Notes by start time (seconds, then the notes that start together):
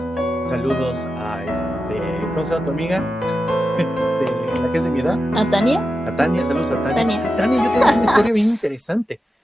Already playing: E2 B4
0.17 B2 C#5
0.45 E3
0.70 G#3 D#5
0.97 E3
1.47 B1 E5
1.73 B2
1.98 E3 B4
2.22 G#3
2.48 E3
2.98 A2
3.22 E3 B4
3.48 A3 C5
3.75 C4
3.97 A3 C5
4.48 E2 B4
4.78 B2
5.06 E3
5.33 G#3
5.61 E3 E5
6.18 E2 B3 F#4 G#4 B4
6.38 C#4 C#5
6.55 D#4 D#5
6.71 F#3 G#3 E4 E5
6.76 E4
6.90 F#4 F#5
7.08 D#4 D#5
7.24 F#3 G#3 E4 E5
7.41 F#4 F#5
7.58 G#4 G#5
7.74 B1 E4 G#4 B4 E5